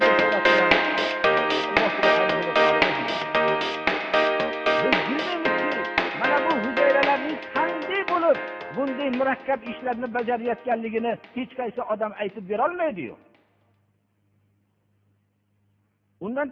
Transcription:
Already playing: G#3 D#4 F4 C5
0.06 closed hi-hat
0.19 F2, kick, closed hi-hat
0.32 closed hi-hat
0.45 F1 G#3 D#4 F4 C5, open hi-hat
0.58 closed hi-hat
0.71 F2, kick, snare, closed hi-hat
0.85 closed hi-hat
0.98 F1, open hi-hat
1.11 closed hi-hat
1.24 D#2 A#3 D#4 G4 D#5, kick, closed hi-hat
1.37 closed hi-hat, high tom
1.50 D#1, open hi-hat
1.64 closed hi-hat
1.77 D#2, kick, snare, closed hi-hat
1.90 closed hi-hat
2.03 D#1 A#3 D#4 G4 D#5, open hi-hat
2.16 closed hi-hat
2.29 D#2, kick, closed hi-hat
2.42 closed hi-hat
2.56 D#1 A#3 D#4 G4 D#5, open hi-hat
2.69 closed hi-hat
2.82 D#2, kick, snare, closed hi-hat
2.95 closed hi-hat
3.08 D#1, open hi-hat
3.22 closed hi-hat, high tom
3.35 D#2 A#3 D#4 G4 D#5, kick, closed hi-hat
3.48 closed hi-hat, high tom
3.61 D#1, open hi-hat
3.74 closed hi-hat
3.87 D#2, kick, snare, closed hi-hat
4.01 closed hi-hat
4.14 D#1 A#3 D#4 G4 D#5, open hi-hat
4.27 closed hi-hat
4.40 D#2, kick, closed hi-hat
4.53 closed hi-hat
4.66 D#1 A#3 D#4 G4 D#5, open hi-hat
4.79 closed hi-hat
4.93 D#2, kick, snare, closed hi-hat
5.06 closed hi-hat
5.19 D#1, open hi-hat
5.32 closed hi-hat
5.45 F2 G#3 D#4 F4 C5, kick, closed hi-hat
5.58 closed hi-hat
5.71 F1, closed hi-hat
5.85 closed hi-hat
5.98 F2, kick, snare, closed hi-hat
6.11 closed hi-hat
6.24 F1 G#3 D#4 F4 C5, closed hi-hat
6.37 closed hi-hat
6.50 F2, kick, closed hi-hat
6.64 closed hi-hat
6.77 F1 G#3 D#4 F4 C5, closed hi-hat
6.90 closed hi-hat
7.03 F2, kick, snare, closed hi-hat
7.16 closed hi-hat
7.29 F1, closed hi-hat
7.42 closed hi-hat
7.56 F2 G#3 D#4 F4 C5, kick, closed hi-hat
7.69 closed hi-hat
7.82 F1, closed hi-hat
7.95 closed hi-hat
8.08 F2, kick, snare, closed hi-hat
8.21 closed hi-hat
8.35 F1 G#3 D#4 F4 C5, closed hi-hat
8.48 closed hi-hat
8.61 F2, kick, closed hi-hat
8.74 closed hi-hat
8.87 F1 G#3 D#4 F4 C5, closed hi-hat
9.00 closed hi-hat
9.13 F2, kick, snare, closed hi-hat
9.27 closed hi-hat
9.40 F1, closed hi-hat
9.53 closed hi-hat
9.66 D#2 A#3 D#4 G4 D#5, kick, closed hi-hat
9.79 closed hi-hat
9.92 D#1, closed hi-hat
10.06 closed hi-hat
10.19 D#2, kick, snare, closed hi-hat
10.32 closed hi-hat
10.45 D#1 A#3 D#4 G4 D#5, closed hi-hat
10.58 closed hi-hat
10.71 D#2, kick, closed hi-hat
10.85 closed hi-hat
10.98 D#1 A#3 D#4 G4 D#5, closed hi-hat
11.11 closed hi-hat
11.24 D#2, kick, snare, closed hi-hat
11.37 closed hi-hat
11.50 D#1, closed hi-hat
11.64 closed hi-hat
11.77 A#1 A#3 D4 F4 D5, kick, closed hi-hat
11.90 closed hi-hat
12.03 A#2, closed hi-hat
12.16 closed hi-hat
12.29 A#1, kick, snare, closed hi-hat
12.43 closed hi-hat
12.56 A#2 A#3 D4 F4 D5, closed hi-hat
12.69 closed hi-hat
12.82 A#1, kick, snare, closed hi-hat
12.95 closed hi-hat
13.08 A#2 A#3 D4 F4 D5, closed hi-hat
13.21 closed hi-hat
13.35 A#1, kick, snare, closed hi-hat
13.48 closed hi-hat
13.61 A#2, closed hi-hat
13.74 closed hi-hat

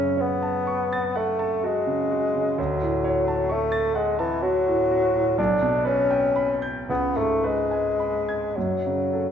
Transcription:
Already playing: F#2 C#3 C#4
0.17 B3 C#5
0.42 A5
0.67 C#6
0.93 A6
1.16 A3 F#5
1.39 A5
1.63 G#3 F#4
1.86 C#3
2.11 F#4
2.34 C#3
2.58 D2 F#3
2.82 A2
3.04 C#5
3.28 A5
3.49 A3 C#6
3.72 A6
3.95 G#3 F#5
4.19 E3 A5
4.42 F#3 F#4
4.67 A2
4.91 F#4
5.15 A2
5.38 B1 D4
5.62 B2
5.85 C#4 B4
6.11 G5
6.36 B5
6.62 G6
6.89 C#2 B3
7.16 G#2 A3
7.44 G#3 B4
7.71 G#5
8.00 B5
8.29 G#6
8.56 F#2 F#3
8.86 C#3
9.13 A4

